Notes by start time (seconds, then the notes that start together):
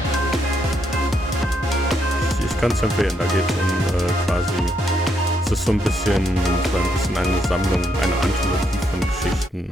Already playing: downlifter
0.05 C#2 C#4 F4 G#4 C5 F5
0.14 C5, open hi-hat
0.33 C#2 C#4 F4 G#4 C5 D#5, snare, closed hi-hat
0.44 G#4
0.53 closed hi-hat
0.64 C#2 C#4 F4 G#4 C5 F5
0.73 kick, closed hi-hat
0.84 closed hi-hat
0.93 C#2 C#4 F4 G#4 C5 F5, closed hi-hat
1.12 C#2 C#4 F4 G#4 C5 D#5 F5, kick, closed hi-hat
1.32 C#2 C#4 F4 G#4 C5 F5, closed hi-hat
1.43 C5, kick
1.52 closed hi-hat
1.62 C#2 C#4 F4 G#4 C5 F5
1.72 A#4, open hi-hat
1.91 C#2 C#4 F4 G#4 C5 D#5, snare, closed hi-hat
2.02 C5
2.11 closed hi-hat
2.22 C#2 C#4 F4 G#4 C5 F5
2.31 kick, closed hi-hat
2.41 closed hi-hat
2.51 F2 D#4 F4 G#4 C5 F5, kick, closed hi-hat
2.70 F2 D#4 F4 G#4 C5 D#5 F5, kick, closed hi-hat
2.90 F2 D#4 F4 G#4 C5 F5, closed hi-hat
3.01 kick
3.10 closed hi-hat
3.20 F2 D#4 F4 G#4 C5 F5
3.30 D#5, open hi-hat
3.49 F2 D#4 F4 G#4 C5 D#5, snare, closed hi-hat
3.60 C5
3.69 closed hi-hat
3.79 F2 D#4 F4 G#4 C5 F5
3.89 kick, closed hi-hat
3.99 closed hi-hat
4.08 F2 D#4 F4 G#4 C5 D#5 F5, closed hi-hat
4.28 F2 D#4 F4 G#4 C5 F5, kick, closed hi-hat
4.48 F2 D#4 F4 G#4 C5 F5, closed hi-hat
4.59 A#5, kick
4.68 closed hi-hat
4.78 F2 D#4 F4 G#4 C5 F5
4.87 A#5, open hi-hat
5.07 F2 D#4 F4 G#4 C5 D#5, snare, closed hi-hat
5.18 A#5
5.27 closed hi-hat
5.47 F2 D#4 F4 G#4 C5 F5, kick, closed hi-hat
5.57 closed hi-hat
5.66 kick, closed hi-hat
5.86 A#1 C#4 F4 G#4 A#4 D#5, kick, closed hi-hat
6.06 A#1 C#4 F4 G#4 A#4 F5, closed hi-hat
6.16 kick
6.26 closed hi-hat
6.36 A#1 C#4 F4 G#4 A#4 F5
6.45 D#5, open hi-hat
6.65 A#1 C#4 F4 G#4 A#4 D#5, snare, closed hi-hat
6.76 C5
6.85 closed hi-hat
6.95 A#1 C#4 F4 G#4 A#4 F5
7.05 kick, closed hi-hat
7.15 closed hi-hat
7.24 A#1 C#4 F4 G#4 A#4 D#5 F5, closed hi-hat
7.44 A#1 C#4 F4 G#4 F5, kick, closed hi-hat
7.64 A#1 C#4 F4 G#4 A#4 F5, closed hi-hat
7.74 D#5, kick
7.84 closed hi-hat
7.94 A#1 C#4 F4 G#4 A#4 F5
8.03 C#5, open hi-hat
8.23 A#1 C#4 F4 G#4 A#4 D#5, snare, closed hi-hat
8.34 D#5
8.43 closed hi-hat
8.53 A#1 C#4 F4 G#4 A#4 F5
8.62 kick, closed hi-hat
8.73 closed hi-hat
8.82 A#1 C#4 F4 G#4 A#4 F5, kick, closed hi-hat
9.02 F#1 C#4 F#4 G#4 A4 C#5 F#5, kick, closed hi-hat
9.21 F#1 C#4 F#4 G#4 A4 F#5, closed hi-hat
9.32 kick
9.42 closed hi-hat